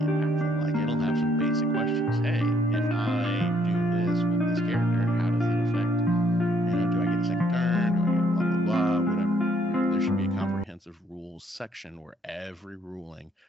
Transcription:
0, 0, Header, 1, 2, 480
1, 0, Start_track
1, 0, Tempo, 666667
1, 1493, Time_signature, 4, 2, 24, 8
1, 7659, End_track
2, 0, Start_track
2, 0, Title_t, "Clean electric guitar"
2, 0, Program_c, 0, 27
2, 0, Note_on_c, 0, 51, 77
2, 0, Note_on_c, 0, 58, 63
2, 0, Note_on_c, 0, 62, 51
2, 56, Note_on_c, 0, 67, 57
2, 291, Note_off_c, 0, 62, 0
2, 294, Note_on_c, 0, 62, 47
2, 532, Note_off_c, 0, 58, 0
2, 535, Note_on_c, 0, 58, 62
2, 769, Note_off_c, 0, 67, 0
2, 777, Note_on_c, 0, 67, 54
2, 1012, Note_off_c, 0, 62, 0
2, 1015, Note_on_c, 0, 62, 53
2, 1247, Note_off_c, 0, 67, 0
2, 1256, Note_on_c, 0, 67, 59
2, 1493, Note_off_c, 0, 51, 0
2, 1493, Note_on_c, 0, 46, 75
2, 1542, Note_off_c, 0, 67, 0
2, 1732, Note_off_c, 0, 62, 0
2, 1734, Note_on_c, 0, 62, 50
2, 1971, Note_on_c, 0, 63, 58
2, 2094, Note_off_c, 0, 63, 0
2, 2094, Note_on_c, 0, 65, 49
2, 2208, Note_off_c, 0, 62, 0
2, 2211, Note_on_c, 0, 60, 55
2, 2232, Note_off_c, 0, 58, 0
2, 2335, Note_off_c, 0, 60, 0
2, 2335, Note_on_c, 0, 62, 48
2, 2453, Note_on_c, 0, 53, 64
2, 2686, Note_off_c, 0, 65, 0
2, 2695, Note_on_c, 0, 65, 51
2, 2924, Note_off_c, 0, 62, 0
2, 2932, Note_on_c, 0, 62, 50
2, 3167, Note_off_c, 0, 65, 0
2, 3170, Note_on_c, 0, 63, 61
2, 3292, Note_off_c, 0, 63, 0
2, 3292, Note_on_c, 0, 65, 48
2, 3401, Note_off_c, 0, 46, 0
2, 3410, Note_on_c, 0, 46, 81
2, 3645, Note_off_c, 0, 62, 0
2, 3654, Note_on_c, 0, 62, 55
2, 3882, Note_off_c, 0, 65, 0
2, 3891, Note_on_c, 0, 65, 57
2, 4123, Note_off_c, 0, 62, 0
2, 4131, Note_on_c, 0, 62, 52
2, 4367, Note_off_c, 0, 53, 0
2, 4369, Note_on_c, 0, 53, 68
2, 4606, Note_off_c, 0, 65, 0
2, 4609, Note_on_c, 0, 65, 56
2, 4838, Note_off_c, 0, 62, 0
2, 4847, Note_on_c, 0, 62, 49
2, 5085, Note_off_c, 0, 65, 0
2, 5088, Note_on_c, 0, 65, 59
2, 5326, Note_off_c, 0, 53, 0
2, 5328, Note_on_c, 0, 53, 88
2, 5332, Note_off_c, 0, 46, 0
2, 5378, Note_off_c, 0, 62, 0
2, 5574, Note_on_c, 0, 56, 62
2, 5811, Note_on_c, 0, 60, 60
2, 6047, Note_off_c, 0, 65, 0
2, 6050, Note_on_c, 0, 65, 65
2, 6279, Note_off_c, 0, 60, 0
2, 6288, Note_on_c, 0, 60, 70
2, 6518, Note_off_c, 0, 56, 0
2, 6527, Note_on_c, 0, 56, 55
2, 6763, Note_off_c, 0, 65, 0
2, 6772, Note_on_c, 0, 65, 61
2, 7005, Note_off_c, 0, 60, 0
2, 7014, Note_on_c, 0, 60, 63
2, 7251, Note_off_c, 0, 53, 0
2, 7253, Note_on_c, 0, 43, 86
2, 7298, Note_off_c, 0, 56, 0
2, 7301, Note_off_c, 0, 60, 0
2, 7301, Note_off_c, 0, 65, 0
2, 7493, Note_on_c, 0, 55, 62
2, 7659, Note_off_c, 0, 43, 0
2, 7659, Note_off_c, 0, 55, 0
2, 7659, End_track
0, 0, End_of_file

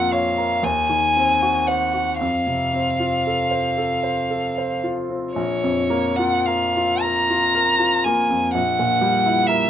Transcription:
0, 0, Header, 1, 3, 480
1, 0, Start_track
1, 0, Key_signature, -5, "minor"
1, 0, Tempo, 1016949
1, 540, Tempo, 1056338
1, 1021, Time_signature, 6, 3, 24, 8
1, 2460, Tempo, 1090909
1, 3420, Tempo, 998336
1, 3900, Tempo, 930233
1, 4489, End_track
2, 0, Start_track
2, 0, Title_t, "Violin"
2, 0, Program_c, 0, 40
2, 0, Note_on_c, 0, 78, 60
2, 56, Note_on_c, 0, 77, 53
2, 63, Note_off_c, 0, 78, 0
2, 300, Note_on_c, 0, 80, 69
2, 307, Note_off_c, 0, 77, 0
2, 778, Note_on_c, 0, 78, 50
2, 785, Note_off_c, 0, 80, 0
2, 1012, Note_off_c, 0, 78, 0
2, 1015, Note_on_c, 0, 77, 54
2, 2201, Note_off_c, 0, 77, 0
2, 2449, Note_on_c, 0, 73, 55
2, 2808, Note_on_c, 0, 78, 57
2, 2815, Note_off_c, 0, 73, 0
2, 2938, Note_on_c, 0, 77, 52
2, 2945, Note_off_c, 0, 78, 0
2, 3180, Note_on_c, 0, 82, 65
2, 3186, Note_off_c, 0, 77, 0
2, 3654, Note_on_c, 0, 80, 59
2, 3661, Note_off_c, 0, 82, 0
2, 3891, Note_off_c, 0, 80, 0
2, 3893, Note_on_c, 0, 78, 63
2, 4372, Note_on_c, 0, 76, 62
2, 4380, Note_off_c, 0, 78, 0
2, 4489, Note_off_c, 0, 76, 0
2, 4489, End_track
3, 0, Start_track
3, 0, Title_t, "Grand piano"
3, 0, Program_c, 1, 0
3, 0, Control_c, 1, 64, 127
3, 0, Note_on_c, 1, 34, 44
3, 0, Note_on_c, 1, 41, 33
3, 0, Note_on_c, 1, 58, 35
3, 0, Note_on_c, 1, 65, 30
3, 58, Note_on_c, 1, 73, 35
3, 132, Note_off_c, 1, 65, 0
3, 179, Note_on_c, 1, 70, 28
3, 250, Note_off_c, 1, 73, 0
3, 279, Note_off_c, 1, 34, 0
3, 296, Note_on_c, 1, 39, 40
3, 298, Note_off_c, 1, 70, 0
3, 305, Control_c, 1, 64, 0
3, 307, Note_off_c, 1, 41, 0
3, 309, Note_off_c, 1, 58, 0
3, 382, Control_c, 1, 64, 127
3, 422, Note_on_c, 1, 51, 32
3, 549, Note_on_c, 1, 60, 29
3, 613, Note_off_c, 1, 51, 0
3, 666, Note_on_c, 1, 66, 30
3, 735, Note_off_c, 1, 60, 0
3, 784, Note_on_c, 1, 72, 28
3, 855, Note_off_c, 1, 66, 0
3, 899, Note_on_c, 1, 66, 28
3, 975, Note_off_c, 1, 72, 0
3, 1002, Note_off_c, 1, 39, 0
3, 1020, Note_off_c, 1, 66, 0
3, 1023, Note_on_c, 1, 41, 36
3, 1029, Control_c, 1, 64, 0
3, 1114, Control_c, 1, 64, 127
3, 1142, Note_on_c, 1, 48, 29
3, 1264, Note_on_c, 1, 60, 30
3, 1333, Note_off_c, 1, 48, 0
3, 1381, Note_on_c, 1, 65, 27
3, 1453, Note_off_c, 1, 60, 0
3, 1505, Note_on_c, 1, 69, 28
3, 1572, Note_off_c, 1, 65, 0
3, 1616, Note_on_c, 1, 72, 28
3, 1694, Note_off_c, 1, 69, 0
3, 1736, Note_on_c, 1, 69, 29
3, 1810, Note_off_c, 1, 72, 0
3, 1853, Note_on_c, 1, 72, 28
3, 1930, Note_off_c, 1, 69, 0
3, 1976, Note_on_c, 1, 69, 30
3, 2050, Note_off_c, 1, 72, 0
3, 2101, Note_on_c, 1, 72, 29
3, 2171, Note_off_c, 1, 69, 0
3, 2217, Note_on_c, 1, 65, 27
3, 2294, Note_off_c, 1, 72, 0
3, 2337, Note_on_c, 1, 60, 25
3, 2411, Note_off_c, 1, 65, 0
3, 2443, Note_off_c, 1, 41, 0
3, 2454, Note_on_c, 1, 34, 41
3, 2457, Note_off_c, 1, 60, 0
3, 2467, Control_c, 1, 64, 0
3, 2532, Control_c, 1, 64, 127
3, 2576, Note_on_c, 1, 41, 32
3, 2693, Note_on_c, 1, 58, 37
3, 2771, Note_off_c, 1, 41, 0
3, 2821, Note_on_c, 1, 65, 35
3, 2895, Note_off_c, 1, 58, 0
3, 2946, Note_on_c, 1, 70, 35
3, 3024, Note_off_c, 1, 65, 0
3, 3075, Note_on_c, 1, 65, 34
3, 3145, Note_off_c, 1, 70, 0
3, 3195, Note_on_c, 1, 70, 32
3, 3263, Note_off_c, 1, 65, 0
3, 3311, Note_on_c, 1, 65, 39
3, 3377, Note_off_c, 1, 70, 0
3, 3418, Note_on_c, 1, 70, 37
3, 3495, Note_off_c, 1, 65, 0
3, 3536, Note_on_c, 1, 65, 37
3, 3613, Note_off_c, 1, 70, 0
3, 3664, Note_on_c, 1, 58, 33
3, 3732, Note_off_c, 1, 65, 0
3, 3780, Note_on_c, 1, 41, 32
3, 3855, Note_off_c, 1, 58, 0
3, 3879, Note_off_c, 1, 34, 0
3, 3897, Note_on_c, 1, 34, 42
3, 3900, Note_off_c, 1, 41, 0
3, 3910, Control_c, 1, 64, 0
3, 3996, Control_c, 1, 64, 127
3, 4026, Note_on_c, 1, 46, 35
3, 4139, Note_on_c, 1, 55, 42
3, 4219, Note_off_c, 1, 46, 0
3, 4267, Note_on_c, 1, 64, 35
3, 4333, Note_off_c, 1, 55, 0
3, 4383, Note_on_c, 1, 70, 41
3, 4455, Note_off_c, 1, 64, 0
3, 4489, Note_off_c, 1, 34, 0
3, 4489, Note_off_c, 1, 70, 0
3, 4489, End_track
0, 0, End_of_file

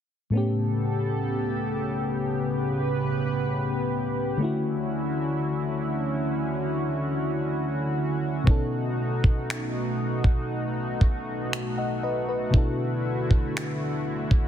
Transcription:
0, 0, Header, 1, 4, 480
1, 0, Start_track
1, 0, Tempo, 1016949
1, 159, Time_signature, 4, 2, 24, 8
1, 6834, End_track
2, 0, Start_track
2, 0, Title_t, "FM electric piano"
2, 0, Program_c, 0, 5
2, 142, Note_on_c, 0, 45, 64
2, 151, Note_on_c, 0, 57, 61
2, 159, Note_on_c, 0, 59, 59
2, 167, Note_on_c, 0, 61, 60
2, 176, Note_on_c, 0, 67, 73
2, 241, Control_c, 0, 64, 127
2, 2052, Note_off_c, 0, 45, 0
2, 2056, Note_off_c, 0, 57, 0
2, 2060, Note_off_c, 0, 59, 0
2, 2063, Note_on_c, 0, 50, 67
2, 2064, Note_off_c, 0, 61, 0
2, 2069, Note_off_c, 0, 67, 0
2, 2072, Note_on_c, 0, 57, 62
2, 2080, Note_on_c, 0, 61, 63
2, 2085, Control_c, 0, 64, 0
2, 2088, Note_on_c, 0, 64, 62
2, 2096, Note_on_c, 0, 66, 72
2, 2169, Control_c, 0, 64, 127
2, 3972, Note_off_c, 0, 50, 0
2, 3976, Note_off_c, 0, 57, 0
2, 3981, Note_off_c, 0, 61, 0
2, 3983, Note_on_c, 0, 47, 66
2, 3985, Note_off_c, 0, 64, 0
2, 3989, Note_off_c, 0, 66, 0
2, 3991, Note_on_c, 0, 59, 63
2, 3999, Note_on_c, 0, 61, 60
2, 4006, Control_c, 0, 64, 0
2, 4008, Note_on_c, 0, 63, 61
2, 4016, Note_on_c, 0, 69, 77
2, 4078, Control_c, 0, 64, 127
2, 5559, Note_on_c, 0, 78, 56
2, 5562, Note_on_c, 0, 75, 50
2, 5673, Note_off_c, 0, 78, 0
2, 5674, Note_off_c, 0, 75, 0
2, 5680, Note_on_c, 0, 75, 67
2, 5682, Note_on_c, 0, 71, 60
2, 5793, Note_off_c, 0, 75, 0
2, 5794, Note_off_c, 0, 71, 0
2, 5799, Note_on_c, 0, 71, 64
2, 5892, Note_off_c, 0, 47, 0
2, 5896, Note_off_c, 0, 59, 0
2, 5900, Note_off_c, 0, 61, 0
2, 5903, Note_on_c, 0, 47, 70
2, 5904, Note_off_c, 0, 63, 0
2, 5908, Note_off_c, 0, 69, 0
2, 5909, Note_on_c, 0, 59, 64
2, 5916, Note_on_c, 0, 62, 62
2, 5922, Note_on_c, 0, 64, 63
2, 5925, Control_c, 0, 64, 0
2, 5929, Note_on_c, 0, 66, 63
2, 5936, Note_on_c, 0, 69, 72
2, 6022, Control_c, 0, 64, 127
2, 6027, Note_off_c, 0, 71, 0
2, 6834, Note_off_c, 0, 47, 0
2, 6834, Note_off_c, 0, 59, 0
2, 6834, Note_off_c, 0, 62, 0
2, 6834, Note_off_c, 0, 64, 0
2, 6834, Note_off_c, 0, 66, 0
2, 6834, Note_off_c, 0, 69, 0
2, 6834, End_track
3, 0, Start_track
3, 0, Title_t, "Analog synth pad"
3, 0, Program_c, 1, 89
3, 158, Note_on_c, 1, 67, 72
3, 158, Note_on_c, 1, 69, 91
3, 159, Note_on_c, 1, 49, 80
3, 159, Note_on_c, 1, 59, 73
3, 1109, Note_off_c, 1, 69, 0
3, 1118, Note_on_c, 1, 71, 81
3, 2060, Note_off_c, 1, 49, 0
3, 2060, Note_off_c, 1, 59, 0
3, 2060, Note_off_c, 1, 67, 0
3, 2069, Note_off_c, 1, 71, 0
3, 2079, Note_on_c, 1, 50, 76
3, 2079, Note_on_c, 1, 61, 71
3, 2079, Note_on_c, 1, 64, 69
3, 2079, Note_on_c, 1, 66, 87
3, 3980, Note_off_c, 1, 50, 0
3, 3980, Note_off_c, 1, 61, 0
3, 3980, Note_off_c, 1, 64, 0
3, 3999, Note_on_c, 1, 47, 76
3, 3999, Note_on_c, 1, 63, 73
3, 4000, Note_on_c, 1, 57, 70
3, 5900, Note_off_c, 1, 47, 0
3, 5900, Note_off_c, 1, 63, 0
3, 5919, Note_on_c, 1, 50, 83
3, 5919, Note_on_c, 1, 64, 69
3, 6834, Note_off_c, 1, 50, 0
3, 6834, Note_off_c, 1, 57, 0
3, 6834, Note_off_c, 1, 64, 0
3, 6834, Note_off_c, 1, 66, 0
3, 6834, End_track
4, 0, Start_track
4, 0, Title_t, "Drums"
4, 3999, Note_on_c, 9, 36, 103
4, 4046, Note_off_c, 9, 36, 0
4, 4361, Note_on_c, 9, 36, 78
4, 4409, Note_off_c, 9, 36, 0
4, 4485, Note_on_c, 9, 26, 97
4, 4532, Note_off_c, 9, 26, 0
4, 4835, Note_on_c, 9, 36, 88
4, 4882, Note_off_c, 9, 36, 0
4, 5198, Note_on_c, 9, 36, 84
4, 5245, Note_off_c, 9, 36, 0
4, 5443, Note_on_c, 9, 26, 107
4, 5490, Note_off_c, 9, 26, 0
4, 5918, Note_on_c, 9, 36, 108
4, 5965, Note_off_c, 9, 36, 0
4, 6281, Note_on_c, 9, 36, 82
4, 6328, Note_off_c, 9, 36, 0
4, 6404, Note_on_c, 9, 26, 102
4, 6452, Note_off_c, 9, 26, 0
4, 6754, Note_on_c, 9, 36, 89
4, 6802, Note_off_c, 9, 36, 0
4, 6834, End_track
0, 0, End_of_file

